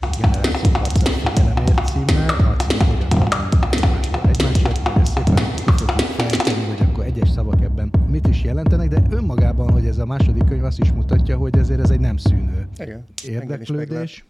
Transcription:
0.03 percussion blips soft
0.14 closed hi-hat medium
0.24 kick loud
0.24 percussion blips medium
0.34 closed hi-hat soft
0.44 snare loud
0.55 percussion blips medium
0.65 kick loud
0.65 closed hi-hat medium
0.75 percussion blips medium
0.85 closed hi-hat medium
0.91 closed hi-hat medium
0.96 kick medium
0.96 closed hi-hat medium
1.01 closed hi-hat soft
1.06 snare loud
1.06 percussion blips soft
1.26 percussion blips medium
1.37 kick loud
1.37 closed hi-hat medium
1.57 percussion blips soft
1.68 kick loud
1.68 closed hi-hat soft
1.78 percussion blips medium
1.88 closed hi-hat medium
2.09 kick loud
2.09 snare loud
2.09 closed hi-hat medium
2.09 percussion blips soft
2.29 closed hi-hat soft
2.29 percussion blips medium
2.40 kick loud
2.60 closed hi-hat medium
2.60 percussion blips medium
2.70 snare loud
2.81 kick loud
2.81 closed hi-hat soft
2.81 percussion blips medium
3.11 kick medium
3.11 closed hi-hat medium
3.11 percussion blips soft
3.14 kick medium
3.14 percussion blips soft
3.17 kick medium
3.19 kick medium
3.19 percussion blips soft
3.27 percussion blips soft
3.32 closed hi-hat medium
3.32 percussion blips medium
3.52 kick loud
3.52 closed hi-hat soft
3.63 percussion blips medium
3.73 snare loud
3.78 closed hi-hat medium
3.83 kick loud
3.83 percussion blips medium
4.04 closed hi-hat medium
4.14 percussion blips medium
4.24 kick loud
4.35 closed hi-hat medium
4.40 snare loud
4.55 kick loud
4.55 closed hi-hat medium
4.66 percussion blips medium
4.76 closed hi-hat medium
4.86 percussion blips medium
4.96 kick loud
5.07 closed hi-hat medium
5.17 percussion blips medium
5.27 kick loud
5.27 closed hi-hat soft
5.30 kick medium
5.32 kick medium
5.35 kick medium
5.35 snare loud
5.35 percussion blips medium
5.58 closed hi-hat medium
5.68 kick loud
5.68 percussion blips medium
5.78 closed hi-hat medium
5.89 percussion blips medium
5.99 snare loud
5.99 closed hi-hat medium
6.20 snare medium
6.20 percussion blips medium
6.30 snare medium
6.30 closed hi-hat medium
6.35 closed hi-hat medium
6.40 closed hi-hat medium
6.40 percussion blips medium
6.45 snare medium
6.45 closed hi-hat medium
6.50 closed hi-hat soft
6.81 kick medium
7.22 kick loud
7.53 kick medium
7.94 kick loud
8.25 kick loud
8.66 kick loud
8.97 kick loud
8.97 mid tom medium
9.38 kick loud
9.69 kick loud
10.20 kick loud
10.41 kick loud
10.82 kick loud
11.13 kick loud
11.54 kick loud
11.85 kick loud
12.26 kick loud
12.26 mid tom medium
13.18 closed hi-hat medium

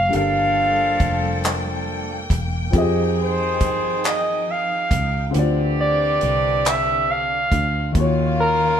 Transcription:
0.00 0.10 F#4 medium
0.00 0.11 D#5 medium
0.00 0.15 F5 loud
0.09 2.67 G3 medium
0.09 2.68 D4 medium
0.09 2.69 A4 medium
0.13 0.97 G1 medium
0.13 2.26 F3 medium
0.13 2.71 G3 medium
0.13 2.71 A#3 medium
0.13 2.26 D4 medium
0.13 2.26 A4 medium
0.13 2.70 A#4 medium
0.13 2.71 F5 medium
0.13 1.41 F5 loud
0.13 5.31 G5 medium
0.13 closed hi-hat medium
1.00 2.27 F1 medium
1.00 kick loud
1.00 closed hi-hat medium
1.44 clap loud
1.44 closed hi-hat medium
2.30 2.70 E1 medium
2.30 kick loud
2.30 closed hi-hat medium
2.71 3.62 F2 loud
2.71 4.87 D#3 medium
2.71 5.29 F3 medium
2.71 5.32 F3 medium
2.71 5.30 C4 medium
2.71 4.87 C4 medium
2.71 5.32 D#4 medium
2.71 5.31 G4 medium
2.71 4.87 G#4 medium
2.71 kick loud
2.71 closed hi-hat medium
2.76 5.32 G#4 medium
2.76 5.33 D#5 medium
3.20 4.02 C5 medium
3.61 4.93 G2 medium
3.61 kick medium
3.61 closed hi-hat medium
4.04 4.53 D#5 loud
4.04 clap loud
4.04 closed hi-hat medium
4.51 5.36 F5 loud
4.91 5.31 C#2 loud
4.91 kick loud
4.91 closed hi-hat medium
5.31 7.89 D3 medium
5.31 7.90 C4 medium
5.31 7.91 D4 medium
5.31 7.93 D4 medium
5.31 closed hi-hat medium
5.35 6.18 D2 loud
5.35 7.93 D3 medium
5.35 7.48 E3 medium
5.35 7.93 F3 medium
5.35 7.93 C4 medium
5.35 7.48 C4 medium
5.35 7.48 G4 medium
5.39 7.94 D5 medium
5.81 6.70 D5 loud
6.21 7.49 C2 medium
6.21 closed hi-hat medium
6.65 7.13 E5 loud
6.65 clap loud
6.65 closed hi-hat medium
7.11 7.97 F5 loud
7.52 7.92 D2 loud
7.52 kick loud
7.52 closed hi-hat medium
7.92 8.79 D#2 loud
7.92 8.79 C#3 medium
7.92 8.79 D#3 medium
7.92 8.79 A#3 medium
7.92 8.79 C#4 medium
7.92 8.79 F4 medium
7.92 8.79 F5 medium
7.92 kick loud
7.92 closed hi-hat medium
7.98 8.79 F#4 medium
7.98 8.79 C#5 medium
8.40 8.79 A#4 loud

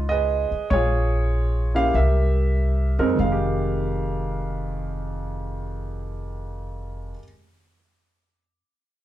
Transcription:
0.00 0.47 C#2 medium
0.00 0.48 D#4 medium
0.00 0.48 F4 medium
0.09 0.68 G#4 medium
0.09 0.68 B4 medium
0.09 0.73 D#5 medium
0.51 muted upright bass stroke soft
0.70 1.91 A#1 medium
0.70 1.92 F4 medium
0.70 1.92 G#4 medium
0.70 1.71 C#5 medium
1.75 1.93 A#3 medium
1.75 1.93 C#4 medium
1.75 1.93 E4 medium
1.75 1.93 G4 medium
1.75 1.96 F5 medium
1.94 2.95 C2 medium
1.94 3.16 G4 medium
1.94 2.98 A#4 medium
1.94 2.95 E5 medium
2.99 3.05 F2 medium
2.99 3.17 F#2 medium
2.99 3.17 G#3 medium
2.99 3.17 C4 medium
2.99 3.17 D#4 medium
2.99 3.17 A#4 medium
3.07 7.10 F2 medium
3.15 7.12 F1 medium
3.15 7.15 D#3 medium
3.20 7.13 F5 medium
3.24 7.19 G#3 medium
3.32 7.23 G4 medium

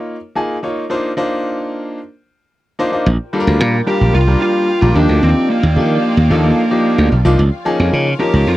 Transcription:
0.00 0.15 A#3 medium
0.00 0.15 D#4 medium
0.00 0.15 F4 medium
0.00 0.16 C#5 loud
0.35 0.56 A#3 medium
0.35 0.56 D#4 medium
0.35 0.56 F4 medium
0.35 0.56 G#4 loud
0.63 0.83 A#3 medium
0.63 0.83 D#4 medium
0.63 0.83 F4 medium
0.63 0.84 C#5 medium
0.90 1.10 A#3 medium
0.90 1.10 D4 medium
0.90 1.10 D#4 medium
0.90 1.10 F4 medium
0.90 1.10 C5 loud
1.17 1.98 A#3 medium
1.17 1.98 D4 medium
1.17 1.98 D#4 medium
1.17 1.98 F4 medium
1.17 1.98 C5 loud
2.79 2.89 A#3 medium
2.79 2.89 D4 medium
2.79 2.89 D#4 medium
2.79 2.89 F4 medium
2.79 2.89 C5 loud
2.92 3.06 A#3 medium
2.92 3.06 D4 medium
2.92 3.06 D#4 medium
2.92 3.06 F4 medium
2.92 3.06 C5 medium
3.06 3.16 A#1 loud
3.06 4.94 F4 medium
3.06 4.93 A#4 medium
3.06 4.94 D5 medium
3.06 7.35 G5 medium
3.33 3.73 G3 medium
3.33 3.74 A#3 medium
3.33 3.74 D4 medium
3.33 3.74 F4 medium
3.33 3.40 A4 medium
3.40 3.77 A#4 loud
3.47 3.60 D2 loud
3.60 3.80 A#2 loud
3.87 4.17 G3 medium
3.87 4.17 A#3 medium
3.87 4.17 D4 medium
3.87 4.18 F4 medium
3.87 4.13 G4 loud
3.87 4.18 A#4 loud
4.01 4.11 A#1 medium
4.15 4.35 C2 loud
4.15 4.41 F4 loud
4.27 4.68 G3 medium
4.27 4.68 A#3 medium
4.27 4.68 D4 medium
4.27 4.68 F4 medium
4.27 4.68 A#4 medium
4.42 4.96 F4 loud
4.81 4.92 A#1 medium
4.81 4.95 G3 medium
4.81 4.94 A#3 medium
4.81 4.94 D4 medium
4.81 4.95 F4 medium
4.81 4.96 A#4 medium
4.95 5.06 D#2 loud
4.95 5.60 F3 medium
4.95 5.60 A#3 medium
4.95 5.60 D4 medium
4.95 5.21 D4 medium
4.95 5.60 D#4 medium
4.95 7.36 F4 medium
4.95 5.61 G4 loud
4.95 7.37 D5 medium
4.95 7.37 F5 medium
5.09 5.19 D2 loud
5.23 5.33 D#2 loud
5.23 5.50 C4 medium
5.50 7.08 A#3 medium
5.63 5.78 D#2 loud
5.76 5.97 D#3 loud
5.76 6.17 F3 medium
5.76 6.17 A#3 medium
5.76 6.17 D4 medium
5.76 6.17 D#4 medium
5.76 6.17 G4 medium
6.17 6.27 D#2 medium
6.30 6.51 D#2 loud
6.30 6.61 F3 loud
6.30 6.61 A#3 medium
6.30 6.61 D4 medium
6.30 6.61 D#4 medium
6.30 6.61 A4 loud
6.70 7.11 F3 medium
6.70 7.11 A#3 medium
6.70 7.11 D4 medium
6.70 7.11 D#4 medium
6.70 7.11 G4 medium
6.98 7.08 D2 medium
7.12 7.22 B1 medium
7.25 7.35 C2 loud
7.25 7.39 F3 loud
7.25 7.39 A#3 loud
7.25 7.39 D4 medium
7.25 7.39 D#4 loud
7.25 7.39 F4 loud
7.39 7.49 C#2 loud
7.39 8.56 F4 medium
7.39 8.56 C#5 medium
7.39 8.56 F5 medium
7.65 8.06 F3 loud
7.65 8.06 A#3 medium
7.65 8.06 C#4 loud
7.65 8.06 D#4 medium
7.65 8.06 G#4 loud
7.80 7.90 F2 loud
7.93 8.13 C#3 loud
8.19 8.50 F3 medium
8.19 8.50 A#3 medium
8.19 8.50 C#4 medium
8.19 8.50 D#4 medium
8.19 8.48 G4 medium
8.19 8.50 A#4 medium
8.34 8.44 C#2 medium
8.47 8.56 F2 loud
8.47 8.56 F4 loud

